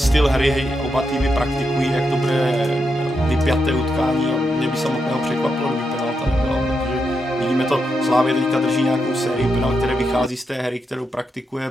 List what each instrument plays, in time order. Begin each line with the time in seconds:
0.03 double bass section C#2, cello section C#3, french horn section C#4, viola section G#4, violin section F5 G#5, taiko
1.20 taiko
1.59 french horn section F4
3.14 double bass section D#2, cello section D#3, french horn section D#4, viola section A#4, violin section D#5 G5
4.69 french horn section A#3
6.24 double bass section C2, cello section C3, french horn section C4, viola section C5, taiko
7.03 french horn section F4
7.81 french horn section D#4
8.98 french horn section F4
9.36 double bass section A#1, cello section A#2, french horn section G4, viola section A#4, violin section G5
10.15 french horn section D4, violin section D5